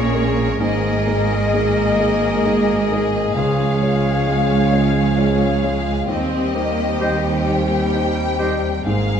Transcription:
0.00 0.56 A#1 medium
0.00 0.56 A#2 medium
0.00 0.14 G#3 medium
0.00 3.33 G#3 medium
0.00 0.56 A#3 medium
0.00 0.14 C#4 medium
0.00 0.57 C#4 medium
0.00 0.55 G#4 medium
0.00 0.56 G#4 medium
0.00 0.15 A#4 medium
0.00 0.56 A#4 medium
0.00 0.37 C#5 medium
0.00 0.56 C#5 medium
0.14 0.56 G#3 soft
0.14 0.56 C#4 soft
0.14 0.57 A#4 medium
0.60 3.32 G#1 medium
0.60 1.05 G#2 medium
0.60 3.32 G#2 medium
0.60 3.32 A#3 medium
0.60 3.33 A#3 medium
0.60 6.04 G#4 medium
0.60 3.05 A#4 medium
0.60 3.33 D#5 medium
1.07 1.48 D#4 soft
1.07 1.49 A#4 medium
1.53 1.95 G#3 soft
1.53 1.95 D#4 soft
1.53 1.95 A#4 medium
1.99 2.41 G#3 medium
1.99 2.41 D#4 medium
1.99 2.41 A#4 medium
2.45 2.87 D#4 soft
2.45 2.87 A#4 medium
2.91 3.32 G#3 soft
2.91 3.32 D#4 soft
2.91 3.33 A#4 medium
3.36 6.04 C#2 medium
3.36 3.80 C#2 medium
3.36 6.04 C#2 medium
3.36 5.90 F3 medium
3.36 6.04 G#3 medium
3.36 5.90 C#4 medium
3.36 6.04 C#5 medium
3.36 6.04 F5 medium
3.36 6.08 F5 medium
3.82 4.23 F4 medium
3.82 4.23 C#5 medium
4.27 4.68 G#3 soft
4.27 4.68 F4 soft
4.27 4.68 C#5 medium
4.72 5.13 G#3 medium
4.72 5.14 F4 soft
4.72 5.13 C#5 medium
5.18 5.59 F4 medium
5.18 5.59 C#5 medium
5.63 6.04 G#3 soft
5.63 6.05 F4 soft
5.63 6.05 C#5 medium
6.07 8.82 D#2 medium
6.07 6.53 D#2 medium
6.07 8.82 D#2 medium
6.07 8.82 G3 medium
6.07 8.82 C4 medium
6.07 6.51 C4 medium
6.07 8.82 G4 medium
6.07 7.44 D#5 medium
6.54 7.01 A#3 medium
6.54 6.97 D#4 medium
6.54 6.97 C5 medium
7.01 8.86 G3 medium
7.01 7.44 G3 soft
7.01 7.44 D#4 soft
7.01 7.17 G4 medium
7.01 7.17 C5 medium
7.01 7.44 C5 medium
7.01 7.23 D#5 medium
7.47 7.90 G3 soft
7.47 7.90 D#4 soft
7.47 7.90 C5 medium
7.47 8.86 G5 medium
7.94 8.36 D#4 medium
7.94 8.36 C5 medium
8.39 8.82 G3 soft
8.39 8.83 D#4 soft
8.39 8.55 G4 medium
8.39 8.56 C5 medium
8.39 8.83 C5 medium
8.39 8.61 D#5 medium
8.86 9.20 G#1 medium
8.86 9.20 G#2 medium
8.86 9.20 G#3 medium
8.86 9.20 A#3 medium
8.86 9.20 G#4 medium
8.86 9.20 F5 medium

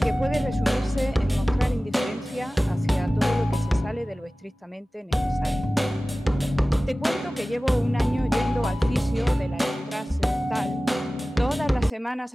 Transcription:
0.00 0.46 E1 loud
0.00 0.31 E2 loud
0.00 0.31 D3 medium
0.00 0.31 F#3 medium
0.00 0.31 G#3 medium
0.00 0.31 B3 medium
0.00 0.31 C#4 loud
0.00 1.44 F#5 loud
0.00 kick loud
0.00 closed hi-hat medium
0.32 1.08 E2 medium
0.32 1.08 D3 medium
0.32 1.08 F#3 medium
0.32 1.08 G#3 medium
0.32 1.08 B3 medium
0.32 1.08 C#4 loud
0.32 closed hi-hat medium
0.52 1.08 G#1 loud
0.66 snare loud
0.66 clap loud
0.66 closed hi-hat loud
0.98 closed hi-hat medium
1.14 1.72 F#1 loud
1.14 2.46 E2 loud
1.14 2.47 D3 medium
1.14 2.47 F#3 medium
1.14 2.47 G#3 medium
1.14 2.47 B3 medium
1.14 2.47 C#4 loud
1.14 kick loud
1.30 closed hi-hat medium
1.48 kick medium
1.61 kick loud
1.61 closed hi-hat medium
1.93 snare loud
1.93 clap loud
1.93 closed hi-hat medium
2.25 open hi-hat medium
2.57 3.01 A1 loud
2.57 2.87 A2 medium
2.57 2.87 E3 medium
2.57 2.87 G#3 medium
2.57 2.88 B3 medium
2.57 2.88 C#4 loud
2.57 kick loud
2.57 closed hi-hat medium
2.89 3.64 A2 medium
2.89 3.64 E3 medium
2.89 3.64 G#3 medium
2.89 3.64 B3 medium
2.89 3.65 C#4 loud
2.89 3.18 A5 medium
2.89 kick loud
2.89 closed hi-hat medium
3.08 3.63 A1 loud
3.21 3.50 G#5 medium
3.21 snare loud
3.21 clap medium
3.21 closed hi-hat loud
3.52 3.83 B5 medium
3.52 closed hi-hat medium
3.71 3.83 B1 loud
3.71 3.85 A2 medium
3.71 3.86 E3 medium
3.71 3.86 G#3 medium
3.71 3.86 B3 medium
3.71 3.86 C#4 loud
3.71 kick loud
5.10 5.56 E1 loud
5.10 5.41 E2 loud
5.10 5.41 D3 medium
5.10 5.41 F#3 medium
5.10 5.42 G#3 medium
5.10 5.42 B3 medium
5.10 5.42 C#4 loud
5.10 6.54 F#5 medium
5.10 kick loud
5.10 closed hi-hat loud
5.43 6.18 E2 loud
5.43 6.18 D3 medium
5.43 6.18 F#3 medium
5.43 6.19 G#3 loud
5.43 6.19 B3 medium
5.43 6.19 C#4 loud
5.43 closed hi-hat medium
5.63 6.19 G#1 medium
5.77 snare loud
5.77 clap loud
5.77 closed hi-hat loud
6.09 closed hi-hat medium
6.24 6.82 F#1 loud
6.24 7.57 E2 medium
6.24 7.57 D3 medium
6.24 7.57 F#3 medium
6.24 7.57 G#3 medium
6.24 7.57 B3 medium
6.24 7.58 C#4 loud
6.24 kick loud
6.40 closed hi-hat medium
6.58 kick medium
6.72 kick loud
6.72 closed hi-hat medium
7.04 snare loud
7.04 clap loud
7.04 closed hi-hat medium
7.36 closed hi-hat medium
7.68 8.12 A1 loud
7.68 7.98 A2 medium
7.68 7.98 E3 medium
7.68 7.98 G#3 medium
7.68 7.98 B3 medium
7.68 7.98 C#4 loud
7.68 kick loud
7.68 closed hi-hat medium
8.00 8.75 A2 loud
8.00 8.75 E3 medium
8.00 8.75 G#3 medium
8.00 8.75 B3 medium
8.00 8.75 C#4 loud
8.00 8.29 A5 medium
8.00 kick loud
8.00 closed hi-hat medium
8.18 8.74 A1 medium
8.32 8.60 G#5 loud
8.32 snare loud
8.32 clap loud
8.32 closed hi-hat loud
8.63 9.23 B5 medium
8.63 closed hi-hat medium
8.82 8.94 B1 loud
8.82 8.96 A2 medium
8.82 8.96 E3 medium
8.82 8.96 G#3 medium
8.82 8.96 B3 medium
8.82 8.95 C#4 loud
8.82 kick loud
8.95 9.51 B1 loud
8.95 10.14 D3 loud
8.95 10.14 F#3 medium
8.95 10.14 A3 medium
8.95 10.15 C#4 loud
8.95 kick loud
8.95 closed hi-hat medium
9.14 snare soft
9.27 10.20 A5 medium
9.27 kick loud
9.27 closed hi-hat medium
9.59 snare loud
9.59 clap loud
9.59 closed hi-hat loud
9.91 closed hi-hat medium
10.10 10.23 D2 medium
10.21 10.52 E2 loud
10.21 10.52 D3 medium
10.21 10.52 F#3 medium
10.21 10.52 G#3 medium
10.21 10.52 B3 medium
10.21 10.52 C#4 loud
10.21 11.65 F#5 loud
10.21 kick loud
10.21 closed hi-hat medium
10.53 11.29 E2 medium
10.53 11.29 D3 medium
10.53 11.29 F#3 medium
10.53 11.29 G#3 medium
10.53 11.29 B3 medium
10.53 11.29 C#4 loud
10.53 closed hi-hat medium
10.87 snare loud
10.87 clap medium
10.87 closed hi-hat medium
11.19 closed hi-hat medium
11.35 11.90 E2 loud
11.35 11.90 D3 medium
11.35 11.90 F#3 medium
11.35 11.90 G#3 medium
11.35 11.90 B3 loud
11.35 11.90 C#4 loud
11.35 kick loud
11.51 closed hi-hat medium
11.69 kick medium
11.82 kick loud
11.82 closed hi-hat medium

